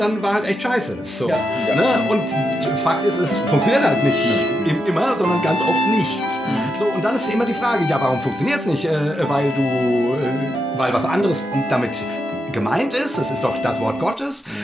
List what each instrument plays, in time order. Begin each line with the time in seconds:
Already playing: grand piano G2 D4, ambient pad G3 D4 D5, cello B3, violin D5
0.00 grand piano G3
0.32 grand piano A3
0.65 grand piano G3
0.98 grand piano D4
1.32 grand piano A2 A5, ambient pad G3 A4, cello E4, violin E5
1.49 grand piano G3
1.66 grand piano C4, cello D4
1.81 grand piano E4
2.00 cello C4
2.15 grand piano G3
2.31 cello B3, grand piano C4 G5, violin E5
2.50 grand piano E3
2.65 cello C4, violin D5, grand piano F5
2.81 grand piano G3
2.97 grand piano C4, cello D4
3.13 grand piano E4
3.29 grand piano G#2 E5, ambient pad G#3 D5, cello E4, violin B4
3.47 grand piano G#3 F5, violin D5
3.61 grand piano D4 G#5, violin E5
3.80 grand piano E3
3.97 cello F4
4.14 grand piano G#3
4.30 grand piano D4
4.46 grand piano E4
4.62 cello E4
4.78 grand piano G#3
4.95 grand piano D4
5.11 grand piano E4
5.24 grand piano A2 C6, ambient pad G3 C5, cello D4, violin A5
5.43 grand piano G3
5.58 cello C4, grand piano C4
5.76 grand piano E4
5.90 cello D4
6.09 grand piano G3
6.20 violin G5, grand piano B5
6.25 grand piano C4, cello E4
6.42 grand piano E4
6.56 violin E5, grand piano A5
6.76 grand piano G3
6.91 grand piano C4
7.09 grand piano E4
7.21 ambient pad D4 D5, cello G4, violin G5, grand piano B5
7.26 grand piano G2
7.42 grand piano G3
7.57 grand piano D4
7.73 grand piano G4
7.90 cello G4
8.05 grand piano G3
8.23 grand piano D4, cello B4
8.41 grand piano G4
8.56 cello G4
8.74 grand piano G3
8.90 grand piano D4, cello A4
9.07 grand piano G4
9.22 grand piano A2 A5, ambient pad C4 C5, cello E4, violin E5
9.39 grand piano G3
9.55 grand piano C4
9.71 grand piano E4
9.89 cello D4
10.04 grand piano G3
10.20 grand piano C4 G5, cello E4, violin E5
10.37 grand piano E3
10.54 cello D4, violin D5, grand piano F5
10.70 grand piano G3
10.86 grand piano C4, cello C4
11.04 grand piano E4
11.20 grand piano G#2 E5, ambient pad G#3 D5, cello G#4, violin B4
11.35 grand piano G#3
11.52 grand piano D4 G#5, violin E5
11.68 grand piano E4
11.87 cello E4
12.00 grand piano G#3
12.17 grand piano D4
12.32 grand piano E3
12.52 cello F4
12.66 grand piano G#3
12.82 grand piano D4, cello E4
12.98 grand piano E4
13.13 grand piano A2 A5, ambient pad G3 C5, cello D4, violin E5
13.29 grand piano G3
13.47 grand piano C4
13.63 grand piano E4
13.80 cello C4
13.97 grand piano G3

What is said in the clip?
dann war halt echt scheiße. So, Ja, ja. Ne? Und Fakt ist, es funktioniert halt nicht im, immer, sondern ganz oft nicht. So, und dann ist immer die Frage, ja, warum funktioniert es nicht? Äh, weil du, äh, weil was anderes damit gemeint ist, es ist doch das Wort Gottes,